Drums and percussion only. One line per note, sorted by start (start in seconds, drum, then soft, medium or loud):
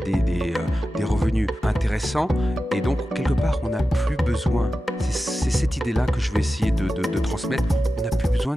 0.14 kick loud
0.14 low conga medium
0.40 low bongo medium
0.55 cross-stick loud
0.55 high bongo medium
0.68 kick medium
0.68 high bongo medium
1.22 kick loud
1.22 low conga medium
1.48 cross-stick medium
1.63 low bongo medium
1.75 kick medium
1.75 cross-stick medium
1.75 high bongo medium
2.04 low bongo medium
2.04 low conga medium
2.30 kick loud
2.30 low conga medium
2.56 low bongo medium
2.71 cross-stick loud
2.71 high bongo medium
2.84 kick medium
2.84 high bongo medium
3.25 cross-stick medium
3.38 kick loud
3.38 low conga medium
3.79 low bongo medium
3.91 kick medium
3.91 high bongo medium
4.19 cross-stick medium
4.19 low bongo medium
4.19 low conga medium
4.46 kick loud
4.46 low conga medium
4.73 low bongo medium
4.88 cross-stick loud
4.88 high bongo medium
5.00 kick medium
5.00 high bongo medium
5.54 kick loud
5.54 low conga medium
5.81 cross-stick medium
5.96 low bongo medium
6.08 kick medium
6.08 cross-stick medium
6.08 high bongo medium
6.35 cross-stick medium
6.35 low bongo medium
6.35 low conga medium
6.62 kick loud
6.62 low conga medium
6.62 shaker medium
6.77 shaker medium
6.89 low bongo medium
6.89 shaker medium
7.04 cross-stick loud
7.04 high bongo medium
7.04 shaker loud
7.16 kick medium
7.16 high bongo medium
7.16 shaker medium
7.31 shaker medium
7.44 shaker medium
7.58 cross-stick medium
7.58 shaker medium
7.70 kick loud
7.70 low conga medium
7.70 shaker medium
7.84 shaker medium
7.98 shaker medium
8.12 low bongo medium
8.12 shaker loud
8.24 kick medium
8.24 high bongo medium
8.24 shaker medium
8.39 shaker medium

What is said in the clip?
des, des, euh, des revenus intéressants. Et donc, quelque part, on n'a plus besoin c'est cette idée-là que je vais essayer de, de, de transmettre. On n'a plus besoin